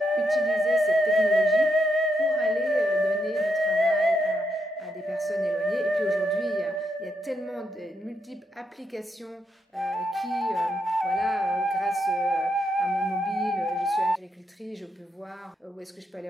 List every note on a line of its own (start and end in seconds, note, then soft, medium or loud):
0.00 0.41 D5 medium
0.41 2.68 D#5 medium
2.66 3.33 D5 medium
3.34 3.81 D#5 medium
3.81 3.93 E5 medium
3.93 4.07 D#5 medium
4.07 4.19 E5 medium
4.19 4.65 D#5 medium
5.01 7.59 D5 medium
9.75 9.95 G5 medium
9.94 10.11 A5 medium
10.13 10.27 G5 medium
10.29 10.43 G5 medium
10.41 10.54 A5 medium
10.55 10.70 A5 medium
10.69 10.84 G5 medium
10.84 11.02 A5 medium
11.01 11.12 F#5 medium
11.12 13.69 G5 medium
13.69 13.88 G5 medium
13.88 14.01 G#5 medium
14.01 14.16 A5 medium